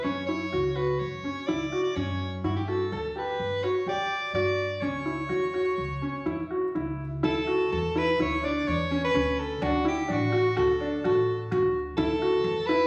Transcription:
0.03 upright bass F#2, grand piano C#4, soprano saxophone C#5
0.27 grand piano E4, soprano saxophone C#5
0.53 upright bass C#2, grand piano F#4
0.76 grand piano F#4, soprano saxophone B4
0.99 upright bass F#2, soprano saxophone C#5
1.24 grand piano C#4
1.47 upright bass C#2, grand piano E4, soprano saxophone D5
1.72 grand piano F#4
1.95 upright bass F#2, grand piano C#4, soprano saxophone C#5
2.44 upright bass G2, grand piano E4, soprano saxophone F#4
2.56 soprano saxophone G4
2.68 grand piano F#4, soprano saxophone A4
2.92 upright bass D2, grand piano A4, soprano saxophone A4
3.16 grand piano G4, soprano saxophone B4
3.40 upright bass G2
3.63 grand piano F#4, soprano saxophone C#5
3.86 upright bass D2, grand piano G4, soprano saxophone D5
4.34 upright bass G2, grand piano F#4, soprano saxophone D5
4.81 upright bass C#2, grand piano C#4, soprano saxophone C#5
5.06 grand piano E4
5.29 upright bass E2, grand piano F#4
5.54 grand piano F#4
5.78 upright bass C#2
6.02 grand piano C#4
6.26 upright bass E2, grand piano E4
6.51 grand piano F#4
6.75 upright bass C#2, grand piano E4
7.23 upright bass D2, grand piano E4, soprano saxophone A4
7.47 grand piano F#4
7.72 upright bass E2, soprano saxophone A4
7.96 grand piano E4, soprano saxophone B4
8.20 upright bass D2, grand piano E4, soprano saxophone C#5
8.43 grand piano D4, soprano saxophone D5
8.68 upright bass E2, soprano saxophone C#5
8.91 grand piano C#4
9.04 soprano saxophone B4
9.14 upright bass D2, grand piano C#4
9.39 soprano saxophone A4
9.62 upright bass D2, grand piano D4, soprano saxophone F#4
9.85 grand piano E4, soprano saxophone G4
10.08 upright bass A1, grand piano D4, soprano saxophone F#4
10.32 grand piano F#4
10.57 upright bass D2, grand piano F#4, soprano saxophone A4
10.81 grand piano D4
11.04 upright bass A1, grand piano F#4, soprano saxophone A4
11.51 upright bass D2, grand piano F#4
11.97 upright bass D2, grand piano E4, soprano saxophone A4
12.22 grand piano F#4
12.44 upright bass E2
12.66 grand piano E4, soprano saxophone B4

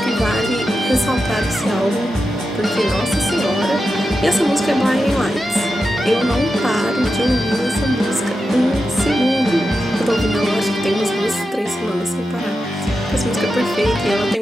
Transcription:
Already playing: overdriven electric guitar G2 D3 G3 B3 D4
0.07 lead electric guitar F5, shaker
0.18 overdriven electric guitar G2 D3 G3 B3 D4, lead electric guitar D5, kick, open hi-hat, shaker
0.31 lead electric guitar F5
0.43 overdriven electric guitar G2 D3 G3 B3 D4, shaker
0.66 overdriven electric guitar G2 D3 G3 B3 D4, lead electric guitar G5, snare, open hi-hat, shaker
0.91 overdriven electric guitar G2 D3 G3 B3 D4, kick, shaker
1.15 overdriven electric guitar A#2 D3 F3 A#3 D4, kick, crash, shaker
1.41 overdriven electric guitar A#2 D3 F3 A#3 D4, kick, shaker
1.65 overdriven electric guitar A#2 D3 F3 A#3 D4, snare, open hi-hat, shaker
1.89 overdriven electric guitar A#2 D3 F3 A#3 D4, shaker
2.04 shaker
2.14 overdriven electric guitar A#2 D3 F3 A#3 D4, kick, open hi-hat, shaker
2.38 overdriven electric guitar A#2 D3 F3 A#3 D4, shaker
2.62 overdriven electric guitar A#2 D3 F3 A#3 D4, lead electric guitar F5, snare, open hi-hat, shaker
2.77 lead electric guitar C5
2.87 overdriven electric guitar A#2 D3 F3 A#3 D4, kick, shaker
3.00 lead electric guitar D5
3.11 overdriven electric guitar G2 D3 G3 B3 D4, lead electric guitar G5, kick, snare, shaker
3.26 lead electric guitar F5, snare
3.37 overdriven electric guitar G2 D3 G3 B3 D4, snare, shaker
3.44 lead electric guitar D5
3.50 snare
3.60 overdriven electric guitar G2 D3 G3 B3 D4, lead electric guitar A#4, snare, shaker
3.74 snare
3.79 lead electric guitar G4
3.86 overdriven electric guitar G2 D3 G3 B3 D4, snare, shaker
3.95 lead electric guitar G4, snare
4.10 overdriven electric guitar G2 D3 G3 B3 D4, kick, snare, shaker
4.22 snare
4.34 overdriven electric guitar G2 D3 G3 B3 D4, snare, shaker
4.48 snare
4.59 overdriven electric guitar G2 D3 G3 B3 D4, snare, shaker
4.72 snare
4.83 overdriven electric guitar G2 D3 G3 B3 D4, snare, shaker
4.95 snare
5.07 overdriven electric guitar G2 D3 G3, kick, snare, crash, shaker
5.32 muted overdriven electric guitar stroke, ride, shaker
5.36 lead electric guitar F5
5.55 overdriven electric guitar F2 C3 F3, snare, ride, shaker
5.80 overdriven electric guitar A#2 F3 A#3, kick, ride, shaker
5.85 lead electric guitar A#5
5.98 lead electric guitar G5
6.06 snare, ride, shaker
6.22 lead electric guitar F5
6.29 overdriven electric guitar D3 A3 D4, kick, ride, shaker
6.34 lead electric guitar D5
6.54 overdriven electric guitar G2 D3 G3, snare, ride, shaker
6.58 lead electric guitar F5
6.79 ride, shaker
7.01 overdriven electric guitar D3 A3 D4, kick, snare, ride, shaker
7.07 lead electric guitar G5
7.26 overdriven electric guitar F3 C4 F4, kick, ride, shaker
7.52 muted overdriven electric guitar stroke, snare, ride, shaker
7.74 overdriven electric guitar D3 A3 D4, kick, ride, shaker
7.99 overdriven electric guitar C3 G3 C4, snare, ride, shaker
8.26 ride, shaker
8.49 overdriven electric guitar F2 C3 F3, snare, ride, shaker
8.73 overdriven electric guitar C3 G3 C4, kick, ride, shaker
8.97 overdriven electric guitar G2 D3 G3, lead electric guitar F5, kick, snare, crash, shaker
9.12 lead electric guitar G5
9.21 muted overdriven electric guitar stroke, ride
9.44 overdriven electric guitar F2 C3 F3, snare, ride, shaker
9.68 overdriven electric guitar A#2 F3 A#3, kick, crash
9.72 shaker
9.94 snare, shaker
10.10 lead electric guitar F5
10.18 overdriven electric guitar D3 A3 D4, kick, ride, shaker
10.35 lead electric guitar D5
10.43 overdriven electric guitar G2 D3 G3, lead electric guitar G4, snare, ride, shaker
10.68 ride, shaker
10.92 overdriven electric guitar D3 A3 D4
11.16 overdriven electric guitar F3 C4 F4
11.41 muted overdriven electric guitar stroke
11.65 overdriven electric guitar F3 C4 F4
12.38 overdriven electric guitar D3 A3 D4
12.63 overdriven electric guitar G2 D3 G3
12.86 overdriven electric guitar G2 D3 G3 B3 D4, kick, crash
13.10 overdriven electric guitar G2 D3 G3 B3 D4, kick
13.35 overdriven electric guitar G2 D3 G3 B3 D4, lead electric guitar D5, snare, open hi-hat
13.50 lead electric guitar A#4
13.59 overdriven electric guitar G2 D3 G3 B3 D4, lead electric guitar F4
13.74 lead electric guitar D5
13.84 overdriven electric guitar G2 D3 G3 B3 D4, lead electric guitar A#4, kick, open hi-hat
13.95 lead electric guitar F4
14.09 overdriven electric guitar G2 D3 G3 B3 D4, lead electric guitar G4
14.31 snare, open hi-hat

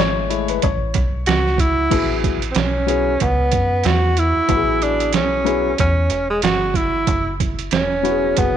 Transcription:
Already playing: upright piano G#3 A3 E4
0.00 fm bass G#1, upright piano C#5
0.29 upright piano G#3 A3 E4, closed hi-hat
0.48 upright piano B4, closed hi-hat
0.62 fm bass A1, upright piano C#5, kick, closed hi-hat
0.94 fm bass B1, kick, closed hi-hat
1.26 fm bass C#2, tenor saxophone F#4, snare, closed hi-hat
1.46 snare
1.58 tenor saxophone E4, kick, closed hi-hat
1.90 fm bass A1, upright piano F#3 B3 E4 G#4, kick, closed hi-hat, crash
2.24 kick, closed hi-hat
2.42 closed hi-hat
2.51 tenor saxophone C4, closed hi-hat
2.56 fm bass B1, tenor saxophone C#4, snare
2.86 upright piano F#3 B3 E4 G#4, closed hi-hat
3.20 fm bass C#2, tenor saxophone B3, kick, closed hi-hat
3.52 fm bass F#2, kick, closed hi-hat
3.84 fm bass E2, tenor saxophone F#4, snare, closed hi-hat
4.17 tenor saxophone E4, closed hi-hat
4.36 fm bass E2
4.48 fm bass A1, upright piano F#3 B3 E4 F#4, kick, closed hi-hat
4.57 upright piano G#4
4.82 tenor saxophone D4, closed hi-hat
5.00 closed hi-hat
5.13 fm bass B1, tenor saxophone C#4, snare, closed hi-hat
5.45 upright piano F#3 B3 E4 G#4, closed hi-hat
5.78 fm bass E2, tenor saxophone C#4, kick, closed hi-hat
6.10 fm bass E1, closed hi-hat
6.30 tenor saxophone G#3
6.42 fm bass G1, tenor saxophone F#4, snare, closed hi-hat
6.74 tenor saxophone E4, kick, closed hi-hat
7.07 fm bass F#1, kick, closed hi-hat
7.40 kick, closed hi-hat
7.59 closed hi-hat
7.71 fm bass E1, tenor saxophone C#4, snare, closed hi-hat
8.03 upright piano F#3 B3 E4 F#4, closed hi-hat
8.11 upright piano G#4
8.37 fm bass F#1, tenor saxophone B3, kick, closed hi-hat

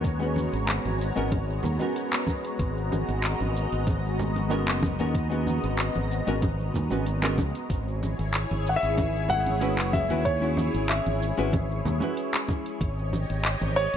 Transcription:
Already playing: fretless electric bass D#2, analog synth pad G#3 B3 F#4 C#5 A#5
0.04 kick, closed hi-hat, cabasa
0.19 hollow-body jazz guitar G#3 B3 C#4 F#4 B4, cabasa
0.36 high conga, cabasa
0.53 fretless electric bass G#1, closed hi-hat, cabasa
0.69 clap, closed hi-hat, cabasa
0.85 fretless electric bass G#1, closed hi-hat, high conga, cabasa
1.01 cabasa
1.16 fretless electric bass G#1, hollow-body jazz guitar G#3 B3 C#4 F#4 A#4, closed hi-hat, cabasa
1.32 kick, closed hi-hat, high conga, cabasa
1.50 cabasa
1.63 fretless electric bass D#2, low conga, cabasa
1.79 hollow-body jazz guitar G#3 B3 C#4 F#4 A#4, closed hi-hat, high conga, cabasa
1.96 closed hi-hat, cabasa
2.13 clap, closed hi-hat, cabasa
2.27 kick, high conga, cabasa
2.45 closed hi-hat, cabasa
2.59 fretless electric bass G#1, analog synth pad D#5, kick, closed hi-hat, cabasa
2.78 cabasa
2.92 high conga, cabasa
3.08 fretless electric bass G#1, closed hi-hat, cabasa
3.24 clap, closed hi-hat, cabasa
3.40 fretless electric bass G#1, closed hi-hat, high conga, cabasa
3.56 cabasa
3.72 fretless electric bass G#1, closed hi-hat, cabasa
3.87 kick, closed hi-hat, high conga, cabasa
4.05 cabasa
4.19 low conga, cabasa
4.36 closed hi-hat, high conga, cabasa
4.50 hollow-body jazz guitar G#3 B3 C#4 F#4 A#4, closed hi-hat, cabasa
4.68 fretless electric bass F#1, clap, closed hi-hat, cabasa
4.83 kick, high conga, cabasa
4.99 fretless electric bass D#2, hollow-body jazz guitar G#3 B3 C#4 F#4 A#4, closed hi-hat, cabasa
5.15 kick, closed hi-hat, cabasa
5.30 hollow-body jazz guitar G#3 B3 C#4 F#4 B4, closed hi-hat, cabasa
5.47 high conga, cabasa
5.64 fretless electric bass G#1, closed hi-hat, cabasa
5.79 clap, closed hi-hat, cabasa
5.95 fretless electric bass G#1, closed hi-hat, high conga, cabasa
6.11 cabasa
6.27 fretless electric bass G#1, hollow-body jazz guitar G#3 B3 C#4 F#4 A#4, closed hi-hat, cabasa
6.42 kick, closed hi-hat, high conga, cabasa
6.60 cabasa
6.74 fretless electric bass D#2, kick, low conga, cabasa
6.90 fretless electric bass G#1, hollow-body jazz guitar G#3 B3 C#4 F#4 B4, closed hi-hat, high conga, cabasa
7.06 closed hi-hat, cabasa
7.22 hollow-body jazz guitar G#3 B3 C#4 F#4 A#4, clap, closed hi-hat, cabasa
7.38 fretless electric bass C#2, kick, high conga, cabasa
7.55 closed hi-hat, cabasa
7.69 fretless electric bass G#1, analog synth pad E4 G#4 C#5, kick, closed hi-hat, cabasa
7.88 cabasa
8.03 high conga, cabasa
8.19 fretless electric bass G#1, closed hi-hat, cabasa
8.34 clap, closed hi-hat, cabasa
8.51 fretless electric bass G#1, closed hi-hat, high conga, cabasa
8.67 grand piano F#5, cabasa
8.76 grand piano E5
8.83 fretless electric bass G#1, closed hi-hat, cabasa
8.98 kick, closed hi-hat, high conga, cabasa
9.16 cabasa
9.29 grand piano F#5, low conga, cabasa
9.46 closed hi-hat, high conga, cabasa
9.61 hollow-body jazz guitar G#3 C#4 E4 F#4 B4, closed hi-hat, cabasa
9.78 fretless electric bass F#1, clap, closed hi-hat, cabasa
9.93 grand piano E5, kick, high conga, cabasa
10.10 fretless electric bass D#2, hollow-body jazz guitar G#3 C#4 E4 F#4 B4, closed hi-hat, cabasa
10.25 grand piano C#5, kick, closed hi-hat, cabasa
10.40 hollow-body jazz guitar G#3 C#4 E4 F#4 C#5, cabasa
10.57 high conga, cabasa
10.74 fretless electric bass G#1, closed hi-hat, cabasa
10.89 grand piano E5, clap, closed hi-hat, cabasa
11.06 fretless electric bass G#1, closed hi-hat, high conga, cabasa
11.22 cabasa
11.37 fretless electric bass G#1, hollow-body jazz guitar G#3 C#4 E4 F#4 B4, closed hi-hat, cabasa
11.53 kick, closed hi-hat, high conga, cabasa
11.71 cabasa
11.85 fretless electric bass D#2, low conga, cabasa
12.00 hollow-body jazz guitar G#3 C#4 E4 F#4 B4, closed hi-hat, high conga, cabasa
12.17 closed hi-hat, cabasa
12.34 clap, closed hi-hat, cabasa
12.48 kick, high conga, cabasa
12.66 closed hi-hat, cabasa
12.81 fretless electric bass G#1, analog synth pad G4 C#5 D#5, kick, closed hi-hat, cabasa
12.99 cabasa
13.13 high conga, cabasa
13.30 fretless electric bass G#1, closed hi-hat, cabasa
13.45 clap, closed hi-hat, cabasa
13.61 fretless electric bass G#1, closed hi-hat, high conga, cabasa
13.76 grand piano C#5, cabasa
13.94 fretless electric bass G#1, closed hi-hat

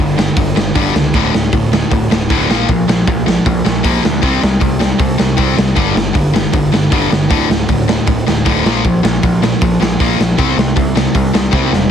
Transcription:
Already playing: distorted electric guitar G2
0.00 picked electric bass G1, distorted electric guitar D3
0.18 distorted electric guitar G2 D3, snare
0.37 picked electric bass G1, distorted electric guitar G2 D3, kick, open hi-hat
0.56 picked electric bass G1, distorted electric guitar G2 D3, snare
0.75 picked electric bass G1, distorted electric guitar G2 D3 G3, kick, open hi-hat
0.94 picked electric bass C#2, distorted electric guitar G2 D3, snare
1.14 picked electric bass D1, distorted electric guitar D2 A2 D3, kick, open hi-hat
1.34 picked electric bass D1, distorted electric guitar D2 A2, snare
1.53 picked electric bass D1, distorted electric guitar D2 A2, kick, open hi-hat
1.73 distorted electric guitar D2 A2, snare
1.91 picked electric bass D1, distorted electric guitar D2 A2, kick, open hi-hat
2.10 picked electric bass D1, distorted electric guitar D2 A2, snare
2.30 picked electric bass D1, distorted electric guitar D2 A2 D3, kick, open hi-hat
2.49 picked electric bass A#1, distorted electric guitar A#2 F3 A#3, snare
2.69 picked electric bass A#1, distorted electric guitar A#2 F3, kick, open hi-hat
2.88 picked electric bass A#1, distorted electric guitar A#2 F3, snare
3.07 picked electric bass A#1, distorted electric guitar A#2 F3, kick, open hi-hat
3.26 distorted electric guitar A#2 F3, snare
3.46 picked electric bass A#1, distorted electric guitar A#2 F3, kick, open hi-hat
3.65 picked electric bass A#1, distorted electric guitar A#2 F3, snare
3.83 picked electric bass A#1, distorted electric guitar A#2 F3 A#3, kick, open hi-hat
4.03 picked electric bass D2, distorted electric guitar A#2 F3, snare
4.22 picked electric bass C2, distorted electric guitar C3 G3 C4, kick, open hi-hat
4.41 picked electric bass C2, distorted electric guitar C3 G3, snare
4.60 picked electric bass C2, distorted electric guitar C3 G3, kick, open hi-hat
4.79 distorted electric guitar C3 G3, snare
4.99 picked electric bass C2, distorted electric guitar C3 G3, kick, open hi-hat
5.18 picked electric bass C2, distorted electric guitar C3 G3, snare
5.37 picked electric bass C2, distorted electric guitar C3 G3 C4, kick, open hi-hat
5.57 picked electric bass C2, distorted electric guitar C3 G3, snare
5.75 picked electric bass G1, distorted electric guitar G2 D3 G3, kick, open hi-hat
5.95 picked electric bass G1, distorted electric guitar G2 D3, snare
6.13 picked electric bass G1, distorted electric guitar G2 D3, kick, open hi-hat
6.33 distorted electric guitar G2 D3, snare
6.53 picked electric bass G1, distorted electric guitar G2 D3, kick, open hi-hat
6.73 picked electric bass G1, distorted electric guitar G2 D3, snare
6.92 picked electric bass G1, distorted electric guitar G2 D3 G3, kick, open hi-hat
7.11 picked electric bass G1, distorted electric guitar G2 D3, snare
7.30 picked electric bass D1, distorted electric guitar D2 A2 D3, kick, open hi-hat
7.49 picked electric bass D1, distorted electric guitar D2 A2, snare
7.69 picked electric bass D1, distorted electric guitar D2 A2, kick, open hi-hat
7.88 distorted electric guitar D2 A2, snare
8.07 picked electric bass D1, distorted electric guitar D2 A2, kick, open hi-hat
8.27 picked electric bass D1, distorted electric guitar D2 A2, snare
8.45 picked electric bass D1, distorted electric guitar D2 A2 D3, kick, open hi-hat
8.64 picked electric bass A#1, distorted electric guitar A#2 F3 A#3, snare
8.84 picked electric bass A#1, distorted electric guitar A#2 F3, kick, open hi-hat
9.03 picked electric bass A#1, distorted electric guitar A#2 F3, snare
9.23 picked electric bass A#1, distorted electric guitar A#2 F3, kick, open hi-hat
9.43 distorted electric guitar A#2 F3, snare
9.61 picked electric bass A#1, distorted electric guitar A#2 F3, kick, open hi-hat
9.81 picked electric bass A#1, distorted electric guitar A#2 F3, snare
10.00 picked electric bass A#1, distorted electric guitar A#2 F3 A#3, kick, open hi-hat
10.19 picked electric bass A#1, distorted electric guitar A#2 F3, snare
10.38 picked electric bass C2, distorted electric guitar C3 G3 C4, kick, open hi-hat
10.57 picked electric bass C2, distorted electric guitar C3 G3, snare
10.76 picked electric bass C2, distorted electric guitar C3 G3, kick, open hi-hat
10.96 distorted electric guitar C3 G3, snare
11.15 picked electric bass C2, distorted electric guitar C3 G3, kick, open hi-hat
11.33 distorted electric guitar C3 G3, snare
11.51 picked electric bass C2, distorted electric guitar C3 G3 C4, kick, snare
11.72 picked electric bass E1, distorted electric guitar C3 G3, snare

